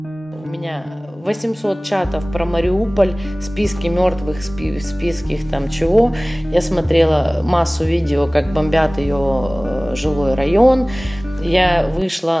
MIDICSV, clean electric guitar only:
0, 0, Header, 1, 2, 480
1, 0, Start_track
1, 0, Tempo, 400000
1, 534, Time_signature, 4, 2, 24, 8
1, 14419, End_track
2, 0, Start_track
2, 0, Title_t, "Clean electric guitar"
2, 0, Program_c, 0, 27
2, 0, Note_on_c, 0, 51, 75
2, 54, Note_on_c, 0, 63, 80
2, 528, Note_off_c, 0, 51, 0
2, 532, Note_on_c, 0, 50, 86
2, 534, Note_off_c, 0, 63, 0
2, 1002, Note_off_c, 0, 50, 0
2, 1016, Note_on_c, 0, 50, 64
2, 1478, Note_off_c, 0, 50, 0
2, 1493, Note_on_c, 0, 50, 67
2, 1972, Note_on_c, 0, 62, 91
2, 2452, Note_on_c, 0, 55, 85
2, 2453, Note_off_c, 0, 62, 0
2, 2454, Note_off_c, 0, 50, 0
2, 2917, Note_off_c, 0, 55, 0
2, 2931, Note_on_c, 0, 55, 70
2, 3396, Note_off_c, 0, 55, 0
2, 3411, Note_on_c, 0, 55, 71
2, 3896, Note_on_c, 0, 62, 96
2, 4360, Note_off_c, 0, 55, 0
2, 4374, Note_on_c, 0, 55, 88
2, 4838, Note_off_c, 0, 55, 0
2, 4853, Note_on_c, 0, 55, 71
2, 5322, Note_off_c, 0, 55, 0
2, 5336, Note_on_c, 0, 55, 72
2, 5798, Note_off_c, 0, 62, 0
2, 5813, Note_on_c, 0, 62, 97
2, 6293, Note_off_c, 0, 62, 0
2, 6294, Note_on_c, 0, 51, 87
2, 6295, Note_off_c, 0, 55, 0
2, 6759, Note_off_c, 0, 51, 0
2, 6773, Note_on_c, 0, 51, 76
2, 7238, Note_off_c, 0, 51, 0
2, 7252, Note_on_c, 0, 51, 80
2, 7735, Note_on_c, 0, 63, 83
2, 8208, Note_off_c, 0, 51, 0
2, 8213, Note_on_c, 0, 50, 88
2, 8215, Note_off_c, 0, 63, 0
2, 8682, Note_off_c, 0, 50, 0
2, 8696, Note_on_c, 0, 50, 67
2, 9159, Note_off_c, 0, 50, 0
2, 9174, Note_on_c, 0, 50, 68
2, 9653, Note_on_c, 0, 62, 91
2, 10133, Note_off_c, 0, 62, 0
2, 10133, Note_on_c, 0, 55, 85
2, 10134, Note_off_c, 0, 50, 0
2, 10599, Note_off_c, 0, 55, 0
2, 10614, Note_on_c, 0, 55, 72
2, 11078, Note_off_c, 0, 55, 0
2, 11092, Note_on_c, 0, 55, 69
2, 11577, Note_on_c, 0, 62, 97
2, 12041, Note_off_c, 0, 55, 0
2, 12056, Note_on_c, 0, 55, 91
2, 12518, Note_off_c, 0, 55, 0
2, 12533, Note_on_c, 0, 55, 72
2, 13002, Note_off_c, 0, 55, 0
2, 13016, Note_on_c, 0, 55, 76
2, 13477, Note_off_c, 0, 62, 0
2, 13492, Note_on_c, 0, 62, 93
2, 13973, Note_off_c, 0, 62, 0
2, 13974, Note_on_c, 0, 51, 84
2, 13975, Note_off_c, 0, 55, 0
2, 14419, Note_off_c, 0, 51, 0
2, 14419, End_track
0, 0, End_of_file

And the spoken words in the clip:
У меня 800 чатов про Мариуполь, списки мертвых, спи, списки их там чего. Я смотрела массу видео, как бомбят ее э, жилой район. Я вышла